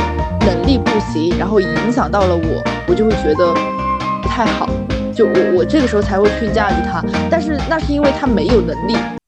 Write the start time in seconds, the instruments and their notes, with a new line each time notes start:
Already playing: picked electric bass D#2, reed electric piano D4 F4 A#4, flute A#5
0.18 reed electric piano D#5, kick, closed hi-hat
0.30 picked electric bass F2
0.40 picked electric bass A#2, reed electric piano D4 F4 A#4 F5, kick, snare, closed hi-hat
0.63 picked electric bass F2, reed electric piano G5, kick, closed hi-hat
0.86 clean electric guitar A#3 D4 F4 A#4, reed electric piano A5, muted picked electric bass stroke, snare, closed hi-hat
0.97 picked electric bass A#1
1.08 picked electric bass A#2, reed electric piano A#5, closed hi-hat
1.30 picked electric bass A#1, reed electric piano F3 A#3 D4 A#4, kick, snare, closed hi-hat
1.53 flute D#5, closed hi-hat
1.64 reed electric piano D3 F3 A#3 A#4
1.76 clean electric guitar A#3 D4 F4 A#4, snare, closed hi-hat
1.98 picked electric bass C2, closed hi-hat
2.09 picked electric bass D2
2.16 flute C#5, snare, closed hi-hat
2.21 picked electric bass F2, flute D5
2.43 picked electric bass A#2, kick, closed hi-hat
2.65 picked electric bass A#1, clean electric guitar A#3 D4 F4 A#4, flute D#5, snare, closed hi-hat
2.88 picked electric bass B1, reed electric piano F3 A#3 D4 A#4, flute F5, kick, closed hi-hat
3.10 picked electric bass C2, reed electric piano G3 C4 D#4 C5, flute G5, kick, snare, closed hi-hat
3.32 picked electric bass G1, flute C6, closed hi-hat
3.44 reed electric piano G3 C4 D#4 A#4, snare
3.50 reed electric piano C5
3.55 clean electric guitar C4 D#4 G4 C5, snare, closed hi-hat
3.66 muted picked electric bass stroke
3.78 picked electric bass C2, clean electric guitar F3 D4, closed hi-hat
4.00 picked electric bass C3, clean electric guitar G3 D#4, snare, closed hi-hat
4.23 picked electric bass G1, clean electric guitar A#3 G4, kick, closed hi-hat
4.45 picked electric bass C2, clean electric guitar C4 D#4 G4 C5, snare, closed hi-hat
4.67 picked electric bass F#1, reed electric piano G3 C4 D#4 C5, kick, closed hi-hat
4.78 picked electric bass G1
4.89 picked electric bass G#1, reed electric piano G#3 C4 D#4 C5, kick, snare, closed hi-hat
5.12 flute D#5, closed hi-hat
5.22 reed electric piano G#3 C4 D#4 C5
5.35 clean electric guitar C4 D#4 G#4 C5, snare, closed hi-hat
5.56 picked electric bass A#1, flute D5, closed hi-hat
5.68 picked electric bass C2
5.79 picked electric bass D#2, snare, closed hi-hat
6.02 picked electric bass G#2, kick, closed hi-hat
6.24 picked electric bass C#2, clean electric guitar C4 D#4 G#4 C5, flute D#5, snare, closed hi-hat
6.47 picked electric bass D2, reed electric piano G#3 C4 D#4 C5, kick, closed hi-hat
6.51 flute G5
6.69 picked electric bass D#2, reed electric piano G3 A#3 D#4 A#4, kick, snare, closed hi-hat
6.91 picked electric bass A#1, closed hi-hat
7.03 reed electric piano G3 A#3 D#4 A#4
7.13 picked electric bass F2, clean electric guitar A#3 D#4 G4 A#4, snare, closed hi-hat
7.36 reed electric piano F5, closed hi-hat
7.48 picked electric bass D#2
7.58 picked electric bass D#3, reed electric piano G5, kick, snare, closed hi-hat
7.81 picked electric bass A#1, kick, closed hi-hat
8.03 picked electric bass D2, clean electric guitar A#3 D#4 G4 A#4, reed electric piano G5, snare, closed hi-hat
8.26 picked electric bass G#1, reed electric piano G3 A#3 D#4 A#4 A#5, kick, closed hi-hat
8.38 picked electric bass A1
8.49 picked electric bass A#1, reed electric piano F3 A#3 D4 A#4, kick, snare, closed hi-hat
8.71 flute A#5, closed hi-hat
8.82 reed electric piano F3 A#3 D4 A#4
8.94 clean electric guitar A#3 D4 F4 A#4, flute G#5, snare, closed hi-hat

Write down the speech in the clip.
能力不行，然后影响到了我，我就会觉得不太好。就我我这个时候才会去架着他。但是那是因为他没有能力，